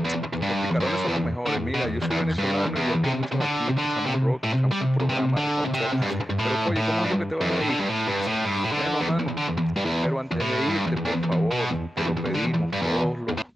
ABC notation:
X:1
M:4/4
L:1/16
Q:1/4=161
K:G
V:1 name="Distorted electric guitar" clef=bass
E,, E,, z E,, G,,3 E,, F,,3 E,, E,,2 z D, | E,,2 B,, E,,2 E,, E,, E,,2 G,,3 E,, E,,2 E,, | C, C, z C, D,3 C, D,3 C, C,2 z A,, | C,2 G, C,2 C, C, C,2 D,3 C, C,2 C, |
G,, G,, z G,, A,,3 G,, A,,3 G,, G,,2 z =F,, | =F,, A,, D, G,, A,,2 G,,2 A,,2 G,,2 A,, D,3 | E,, E,, E,, E,, D, E,, E,,2 G,, E,,2 z3 E,, A,,- | A,,2 G,,2 E,, E,, E,, E,, E,, E,,2 B,,2 E,,2 z |
E,, E,, E,, E,, D, E,, E,,2 G,, E,,2 z3 E,, A,, |]